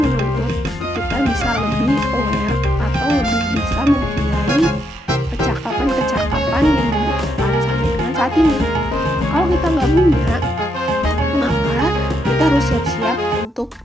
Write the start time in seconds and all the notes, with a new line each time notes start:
Already playing: C5 C6
0.03 C2 A#3 A#4 C5, high timbale, short guiro
0.18 G3 G4 G5, high conga, high timbale, long guiro
0.34 A#3 A#4 C5, high conga
0.49 F2, high conga, high timbale, short guiro
0.65 F3 F4 F5, high conga, high timbale, short guiro
0.80 F3 F4 D#5 F5 D#6, high conga, long guiro
0.95 F5, high conga, high timbale
1.10 G#3 G#4 C5, high conga, high timbale, short guiro
1.25 D#2 G4 G5, high conga, high timbale, short guiro
1.41 C#4 C#5 D#5 F5, high conga, low conga, high timbale, long guiro
1.57 G#3 G#4 D#5 G#5 D#6, high conga, low conga
1.72 C#2, high conga, high timbale, short guiro
1.87 G#3 G#4 C5 G#5 C6, high conga, short guiro
2.02 C4 C5 C#5, high timbale, long guiro
2.18 G#3 G#4 G#5, high conga
2.33 high conga, high timbale, short guiro
2.48 C2 A#3 A#4 C5, high timbale, short guiro
2.64 G3 G4 G5, high conga, high timbale, long guiro
2.79 A#3 A#4 C5, high conga
2.94 F2 G4 G5, high conga, high timbale, short guiro
3.10 F3 F4 F5, high conga, high timbale, short guiro
3.24 F3 F4 F5, high conga, long guiro
3.41 high conga, high timbale
3.55 G#3 G#4 C5 D#5 D#6, high conga, high timbale, short guiro
3.71 D#2, high conga, high timbale, short guiro
3.86 C#4 C#5 D#5 C#6, high conga, low conga, high timbale, long guiro
4.01 G#3 G#4 G#5, high conga, low conga
4.17 C#2, high conga, high timbale, short guiro
4.32 G#3 G#4 C5 G#5 C6, high conga, short guiro
4.47 C#2 G#4 C5 C#5 F5 G#5, high conga, high timbale, long guiro
4.62 C#2 G#4 C5 C#5 F5 G#5, high conga, high timbale, long guiro
5.08 C2 G4 A#4 C5 E5 G5, high conga, high timbale, long guiro
5.39 C2 G4 A#4 C5 E5 G5, high conga, high timbale, long guiro
5.70 F3 G#3 F4 G#4 F5, high conga, low agogo, long guiro
5.86 C4 C5, high conga
6.01 G#3 G#4 C5, high conga, low agogo, short guiro
6.16 D#2 G#3 D#4 G#4 D#5 G#5, high conga, low agogo, short guiro
6.31 C#4 C#5, high conga, low conga, low agogo, long guiro
6.47 C#4 C#5 D#5, high conga, low conga
6.61 C#2 A#3 A#4, high conga, low timbale, low agogo, short guiro
6.77 G#3 G#4 G#5, high conga, short guiro
6.92 G#3 G#4, high conga, low agogo, long guiro
7.08 C3 C5 C#5, high conga, low agogo
7.23 high conga, short guiro
7.38 C2 G3 A#3 G4 A#4 G5, low agogo, short guiro
7.53 high conga, low agogo, long guiro
7.69 A#3 A#4 C5, high conga, low agogo
7.83 F2, high conga, short guiro
7.99 F3 F4 F5, high conga, low agogo, short guiro
8.14 F3 C4 F4 C5 F5, high conga, low agogo, long guiro
8.30 G#3 G#4, high conga
8.44 G#3 G#4 C5, high conga, low agogo, short guiro
8.59 D#2 G#3 A#3 G#4 A#4 G#5, high conga, low agogo, short guiro
8.75 high conga, low conga, low agogo, long guiro
8.91 C#3 C4 A#4 C5 D#5, high conga
9.05 C#2, high conga, low agogo, short guiro
9.21 G#3 C#4 G#4 C#5 G#5, high conga, short guiro
9.36 high conga, low agogo, long guiro
9.51 C3 C5 C#5, high conga, low agogo
9.66 high conga, short guiro
9.81 C2 G3 G4 G5, low agogo, short guiro
9.97 high conga, low agogo, long guiro
10.12 A#3 A#4 C5, low conga, low agogo
10.27 F2, low conga, low timbale, short guiro
10.42 F3 F4 F5, low conga, low agogo, short guiro
10.57 F3 G#3 F4 G#4 F5, high conga, low agogo, long guiro
10.73 C4 C5, high conga
10.88 G#3 G#4 C5, high conga, low agogo, short guiro
11.03 D#2 G#3 D#4 G#4 D#5 G#5, high conga, low agogo, short guiro
11.18 C#4 C#5, high conga, low conga, low agogo, long guiro
11.34 C#4 C#5 D#5, high conga
11.49 C#2 A#3 A#4, high conga, low agogo, short guiro
11.64 G#3 G#4 G#5, high conga, short guiro
11.79 G#3 G#4, high conga, low agogo, long guiro
11.95 C3 C5 C#5, high conga, low agogo
12.10 high conga, short guiro
12.25 C2 G3 A#3 G4 A#4 G5, low agogo, short guiro
12.40 high conga, low agogo, long guiro
12.56 A#3 A#4 C5, high conga, low agogo
12.71 F2, high conga, low timbale, short guiro
12.86 F3 F4 F5, high conga, low agogo, short guiro
13.01 F3 C4 F4 C5 F5, high conga, low agogo, long guiro
13.16 G#3 G#4, high conga
13.32 G#3 G#4 C5, high conga, low agogo, short guiro